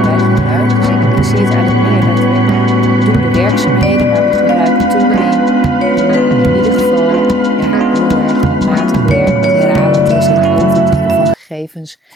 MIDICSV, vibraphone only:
0, 0, Header, 1, 2, 480
1, 0, Start_track
1, 0, Tempo, 659341
1, 617, Time_signature, 4, 2, 24, 8
1, 8254, End_track
2, 0, Start_track
2, 0, Title_t, "Vibraphone"
2, 0, Program_c, 0, 11
2, 2786, Note_on_c, 0, 74, 94
2, 3270, Note_on_c, 0, 77, 89
2, 3276, Note_off_c, 0, 74, 0
2, 4232, Note_on_c, 0, 73, 81
2, 4252, Note_off_c, 0, 77, 0
2, 4472, Note_off_c, 0, 73, 0
2, 4472, Note_on_c, 0, 71, 78
2, 5396, Note_off_c, 0, 71, 0
2, 6631, Note_on_c, 0, 73, 85
2, 6848, Note_off_c, 0, 73, 0
2, 6874, Note_on_c, 0, 73, 86
2, 7112, Note_off_c, 0, 73, 0
2, 7120, Note_on_c, 0, 74, 85
2, 7355, Note_off_c, 0, 74, 0
2, 7358, Note_on_c, 0, 76, 95
2, 8071, Note_off_c, 0, 76, 0
2, 8079, Note_on_c, 0, 76, 88
2, 8254, Note_off_c, 0, 76, 0
2, 8254, End_track
0, 0, End_of_file